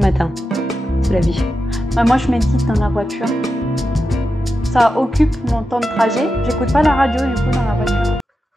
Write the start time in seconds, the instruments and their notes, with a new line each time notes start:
Already playing: analog synth pad C3 A#3 E4
0.02 upright bass C2, kick, low conga, shaker
0.37 shaker
0.51 hollow-body jazz guitar G3 A#3 C4, shaker
0.57 hollow-body jazz guitar E4 A#4
0.70 cross-stick, shaker
0.88 upright bass C2
1.04 upright bass G1, shaker
1.22 kick, high conga, shaker
1.37 hollow-body jazz guitar G3 A#3 C4 E4 A#4, kick, shaker
1.73 shaker
1.91 upright bass A#1, shaker
2.06 cross-stick, shaker
2.25 upright bass E2
2.41 upright bass C2, shaker
2.59 shaker
2.75 upright bass C2, kick, low conga, shaker
3.10 shaker
3.23 hollow-body jazz guitar G3 A#3 C4, shaker
3.29 hollow-body jazz guitar E4 A#4
3.44 cross-stick, shaker
3.62 upright bass C2
3.78 upright bass G1, shaker
3.95 kick, high conga, shaker
4.10 hollow-body jazz guitar G3 A#3 C4 E4, kick, shaker
4.14 hollow-body jazz guitar A#4
4.47 shaker
4.63 upright bass A#1, shaker
4.80 cross-stick, shaker
5.13 upright bass G1, shaker
5.33 shaker
5.47 upright bass G1, analog synth pad G3 F4 A#4, kick, low conga, shaker
5.82 pedal steel guitar E5, shaker
5.96 hollow-body jazz guitar G3 A#3 D4, shaker
6.02 hollow-body jazz guitar F4 A#4
6.17 cross-stick, shaker
6.34 upright bass G1
6.50 upright bass D2, shaker
6.67 kick, high conga, shaker
6.82 hollow-body jazz guitar G3 A#3 D4 F4 A#4, pedal steel guitar F5, kick, shaker
7.18 shaker
7.36 upright bass F1, shaker
7.53 cross-stick, shaker
7.70 upright bass A#1
7.86 upright bass G1, pedal steel guitar F5, shaker
8.05 shaker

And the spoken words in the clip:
matin. C'est la vie. Bah, moi, je médite dans la voiture. Ça occupe mon temps de trajet. J'écoute pas la radio, du coup, dans la voiture.